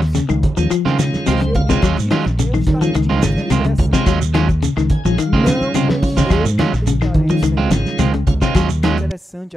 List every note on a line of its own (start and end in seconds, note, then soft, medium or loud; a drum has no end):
0.00 0.19 D#2 medium
0.00 muted clean electric guitar stroke soft
0.00 snare soft
0.00 closed hi-hat soft
0.00 shekere soft
0.15 0.25 C#3 medium
0.15 snare soft
0.15 closed hi-hat medium
0.15 shekere medium
0.29 0.41 C#2 medium
0.29 0.48 D#3 medium
0.29 muted clean electric guitar stroke soft
0.29 high conga medium
0.29 claves medium
0.29 shekere soft
0.43 kick medium
0.43 closed hi-hat soft
0.43 low conga medium
0.57 0.69 D#2 medium
0.57 0.71 D#3 medium
0.57 0.66 F3 medium
0.57 0.72 G#3 medium
0.57 0.72 C#4 medium
0.57 0.72 F4 medium
0.57 muted clean electric guitar stroke soft
0.57 high conga medium
0.57 shekere medium
0.71 0.89 F3 medium
0.71 muted clean electric guitar stroke soft
0.71 muted fingered electric bass stroke soft
0.71 closed hi-hat medium
0.71 claves medium
0.71 shekere medium
0.85 1.10 C#3 medium
0.85 0.97 D#3 medium
0.85 0.97 G#3 medium
0.85 0.98 C4 medium
0.85 0.98 F4 medium
0.85 snare soft
0.85 high conga medium
0.99 1.18 C#3 medium
0.99 1.26 D#3 medium
0.99 1.26 G#3 medium
0.99 1.26 C#4 medium
0.99 1.27 F4 loud
0.99 muted clean electric guitar stroke soft
0.99 snare medium
0.99 closed hi-hat soft
0.99 high conga medium
0.99 shekere medium
1.14 muted fingered electric bass stroke soft
1.14 snare soft
1.14 high conga medium
1.14 shekere soft
1.26 1.75 C#2 medium
1.26 1.36 C3 medium
1.26 1.41 D#3 medium
1.26 1.41 G#3 medium
1.26 1.41 C4 medium
1.26 1.40 F4 medium
1.26 1.53 C5 medium
1.26 closed hi-hat medium
1.26 high conga medium
1.26 claves medium
1.26 shekere medium
1.41 1.60 C#3 medium
1.41 muted clean electric guitar stroke soft
1.41 high conga medium
1.55 1.62 C#4 medium
1.55 1.62 F4 loud
1.55 1.81 F5 medium
1.55 muted clean electric guitar stroke soft
1.55 kick medium
1.55 closed hi-hat soft
1.55 low conga medium
1.55 shekere soft
1.69 1.78 C3 medium
1.69 1.83 D#3 medium
1.69 1.83 G#3 medium
1.69 1.82 G#3 soft
1.69 1.83 C4 medium
1.69 1.83 C#4 medium
1.69 1.83 F4 medium
1.69 kick medium
1.69 snare medium
1.69 shekere medium
1.82 1.95 D#2 medium
1.82 2.01 F#3 medium
1.82 1.98 F#3 medium
1.82 1.97 G#3 medium
1.82 1.97 C#4 medium
1.82 1.97 F4 medium
1.82 kick medium
1.82 closed hi-hat medium
1.82 claves medium
1.82 shekere medium
1.97 2.10 G#2 medium
1.97 muted clean electric guitar stroke soft
1.97 closed hi-hat soft
1.97 shekere medium
2.11 2.29 D#3 medium
2.11 2.26 F#3 medium
2.11 2.25 G#3 medium
2.11 2.25 C#4 medium
2.11 2.25 F4 medium
2.11 muted fingered electric bass stroke soft
2.11 snare medium
2.11 closed hi-hat soft
2.11 high conga medium
2.11 claves medium
2.26 2.61 A#1 medium
2.26 muted clean electric guitar stroke soft
2.26 snare soft
2.26 shekere soft
2.39 2.49 C#3 medium
2.39 closed hi-hat medium
2.39 shekere medium
2.54 2.72 D#3 medium
2.54 muted clean electric guitar stroke soft
2.54 high conga medium
2.54 claves medium
2.54 shekere soft
2.67 2.91 D#3 medium
2.67 kick medium
2.67 snare soft
2.67 closed hi-hat soft
2.67 low conga medium
2.81 2.95 D#3 medium
2.81 2.90 F3 medium
2.81 2.95 G#3 medium
2.81 2.95 C#4 medium
2.81 2.95 F4 medium
2.81 muted clean electric guitar stroke soft
2.81 closed hi-hat soft
2.81 high conga medium
2.81 shekere medium
2.95 3.19 C#2 medium
2.95 3.14 D#3 medium
2.95 muted clean electric guitar stroke soft
2.95 closed hi-hat medium
2.95 claves medium
2.95 shekere medium
3.09 3.22 D#3 medium
3.09 3.22 G#3 medium
3.09 3.23 C4 medium
3.09 3.23 F4 medium
3.09 high conga medium
3.22 3.35 G#1 medium
3.22 3.41 C#3 medium
3.22 3.50 D#3 medium
3.22 3.50 G#3 medium
3.22 3.50 C#4 medium
3.22 3.50 F4 medium
3.22 snare medium
3.22 closed hi-hat medium
3.22 high conga medium
3.22 low conga medium
3.22 shekere medium
3.37 snare soft
3.37 high conga medium
3.37 shekere soft
3.50 3.75 C#2 medium
3.50 3.60 C3 medium
3.50 3.65 D#3 medium
3.50 3.66 G#3 medium
3.50 3.65 C4 medium
3.50 3.65 F4 medium
3.50 closed hi-hat medium
3.50 high conga medium
3.50 claves medium
3.50 shekere medium
3.65 3.84 C#3 medium
3.65 muted clean electric guitar stroke soft
3.65 closed hi-hat soft
3.65 high conga medium
3.78 3.91 C#2 medium
3.78 3.86 C#4 medium
3.78 3.86 F4 loud
3.78 muted clean electric guitar stroke soft
3.78 kick medium
3.78 closed hi-hat medium
3.78 low conga medium
3.78 shekere soft
3.93 4.02 C3 medium
3.93 4.07 D#3 medium
3.93 4.06 G#3 soft
3.93 4.07 G#3 medium
3.93 4.07 C4 soft
3.93 4.07 C#4 medium
3.93 4.06 F4 medium
3.93 4.07 F4 medium
3.93 kick medium
3.93 snare medium
3.93 closed hi-hat soft
3.93 shekere medium
4.06 4.67 D#2 medium
4.06 4.21 F#3 medium
4.06 4.25 F#3 medium
4.06 4.20 G#3 medium
4.06 4.20 C#4 medium
4.06 4.19 F4 medium
4.06 kick medium
4.06 closed hi-hat medium
4.06 claves medium
4.06 shekere medium
4.20 muted clean electric guitar stroke soft
4.20 shekere medium
4.34 4.53 D#3 medium
4.34 4.49 F#3 medium
4.34 4.48 G#3 medium
4.34 4.48 C#4 medium
4.34 4.47 F4 medium
4.34 snare medium
4.34 closed hi-hat soft
4.34 high conga medium
4.34 claves medium
4.49 muted clean electric guitar stroke soft
4.49 kick medium
4.49 closed hi-hat soft
4.49 shekere soft
4.62 4.72 C#3 medium
4.62 closed hi-hat medium
4.62 shekere medium
4.77 4.89 C#2 medium
4.77 4.96 D#3 medium
4.77 muted clean electric guitar stroke soft
4.77 snare soft
4.77 claves medium
4.77 shekere soft
4.90 5.17 G#5 medium
4.90 kick medium
4.90 closed hi-hat medium
4.90 low conga medium
5.05 5.17 A#1 medium
5.05 5.19 D#3 medium
5.05 5.14 F3 medium
5.05 5.19 G#3 medium
5.05 5.19 C#4 medium
5.05 5.20 F4 medium
5.05 muted clean electric guitar stroke soft
5.05 high conga medium
5.05 shekere medium
5.18 5.37 D#3 medium
5.18 5.45 F5 medium
5.18 muted clean electric guitar stroke soft
5.18 closed hi-hat medium
5.18 claves medium
5.18 shekere medium
5.33 5.57 C#3 medium
5.33 5.46 D#3 medium
5.33 5.46 G#3 medium
5.33 5.46 C4 medium
5.33 5.47 F4 medium
5.33 kick medium
5.33 high conga medium
5.46 5.65 C#3 medium
5.46 5.74 D#3 medium
5.46 5.74 G#3 medium
5.46 5.74 C#4 medium
5.46 5.74 F4 loud
5.46 5.73 F5 medium
5.46 muted clean electric guitar stroke soft
5.46 snare medium
5.46 closed hi-hat medium
5.46 high conga medium
5.46 low conga medium
5.46 shekere medium
5.61 muted fingered electric bass stroke soft
5.61 high conga medium
5.61 shekere soft
5.74 5.85 C3 medium
5.74 6.23 C#3 medium
5.74 5.88 G#3 medium
5.74 5.89 C4 medium
5.74 5.88 F4 medium
5.74 6.27 C#5 medium
5.74 muted clean electric guitar stroke medium
5.74 closed hi-hat medium
5.74 high conga medium
5.74 claves medium
5.74 shekere medium
5.89 6.08 C#3 medium
5.89 muted clean electric guitar stroke soft
5.89 snare medium
5.89 high conga medium
6.02 6.10 C#4 medium
6.02 6.10 F4 loud
6.02 muted clean electric guitar stroke soft
6.02 kick medium
6.02 open hi-hat medium
6.02 high conga medium
6.02 shekere soft
6.17 6.26 C3 medium
6.17 6.31 D#3 medium
6.17 6.31 G#3 medium
6.17 6.30 G#3 soft
6.17 6.31 C4 medium
6.17 6.32 C#4 medium
6.17 6.31 F4 medium
6.17 kick medium
6.17 snare medium
6.17 low conga medium
6.17 shekere medium
6.30 6.43 D#2 medium
6.30 6.49 F#3 medium
6.30 6.46 F#3 medium
6.30 6.46 G#3 medium
6.30 6.45 C#4 medium
6.30 6.45 F4 medium
6.30 kick medium
6.30 closed hi-hat medium
6.30 claves medium
6.30 shekere medium
6.45 6.57 G#2 medium
6.45 muted clean electric guitar stroke soft
6.45 closed hi-hat soft
6.45 shekere medium
6.58 6.78 D#3 medium
6.58 6.74 F#3 medium
6.58 6.73 G#3 medium
6.58 6.73 C#4 medium
6.58 6.72 F4 medium
6.58 muted fingered electric bass stroke soft
6.58 snare medium
6.58 closed hi-hat soft
6.58 high conga medium
6.58 low conga medium
6.58 claves medium
6.73 7.09 A#1 medium
6.73 muted clean electric guitar stroke soft
6.73 snare soft
6.73 shekere soft
6.87 6.97 C#3 medium
6.87 closed hi-hat medium
6.87 shekere medium
7.01 7.20 D#3 medium
7.01 muted clean electric guitar stroke soft
7.01 snare soft
7.01 claves medium
7.01 shekere soft
7.14 7.39 D#3 medium
7.14 kick medium
7.14 closed hi-hat soft
7.14 low conga medium
7.29 7.43 D#3 medium
7.29 7.39 F3 medium
7.29 7.44 G#3 medium
7.29 7.44 C#4 medium
7.29 7.44 F4 medium
7.29 muted clean electric guitar stroke soft
7.29 closed hi-hat soft
7.29 high conga medium
7.29 shekere medium
7.42 7.67 C#2 loud
7.42 7.62 D#3 medium
7.42 muted clean electric guitar stroke soft
7.42 closed hi-hat medium
7.42 claves medium
7.42 shekere medium
7.57 7.70 G#3 medium
7.57 7.71 C4 medium
7.57 7.71 F4 medium
7.57 high conga medium
7.70 7.83 G#1 medium
7.70 7.90 C#3 medium
7.70 7.98 D#3 medium
7.70 7.99 G#3 medium
7.70 7.99 C#4 medium
7.70 7.99 F4 medium
7.70 snare medium
7.70 closed hi-hat soft
7.70 high conga medium
7.70 shekere medium
7.85 muted fingered electric bass stroke soft
7.85 snare soft
7.85 high conga medium
7.85 shekere soft
7.99 8.23 C#2 medium
7.99 8.09 C3 medium
7.99 8.14 D#3 medium
7.99 8.13 G#3 medium
7.99 8.13 C4 medium
7.99 8.13 F4 medium
7.99 closed hi-hat medium
7.99 high conga medium
7.99 claves medium
7.99 shekere medium
8.14 8.33 C#3 medium
8.14 muted clean electric guitar stroke soft
8.14 closed hi-hat soft
8.27 8.40 C#2 medium
8.27 8.34 C#4 medium
8.27 8.34 F4 loud
8.27 muted clean electric guitar stroke soft
8.27 kick medium
8.27 closed hi-hat medium
8.27 low conga medium
8.27 shekere soft
8.41 8.51 C3 medium
8.41 8.56 D#3 medium
8.41 8.56 G#3 medium
8.41 8.54 G#3 soft
8.41 8.55 C4 medium
8.41 8.56 C#4 medium
8.41 8.55 F4 medium
8.41 8.56 F4 medium
8.41 kick medium
8.41 snare medium
8.41 closed hi-hat soft
8.41 shekere medium
8.55 9.12 D#2 medium
8.55 8.70 F#3 medium
8.55 8.74 F#3 medium
8.55 8.70 G#3 medium
8.55 8.70 C#4 medium
8.55 8.69 F4 medium
8.55 kick medium
8.55 snare soft
8.55 closed hi-hat medium
8.55 claves medium
8.55 shekere medium
8.69 muted clean electric guitar stroke soft
8.69 shekere medium
8.83 9.03 D#3 medium
8.83 8.98 F#3 medium
8.83 8.98 G#3 medium
8.83 8.97 C#4 medium
8.83 8.97 F4 medium
8.83 snare medium
8.83 closed hi-hat medium
8.83 high conga medium
8.83 claves medium
8.98 muted clean electric guitar stroke soft
8.98 closed hi-hat soft
8.98 shekere soft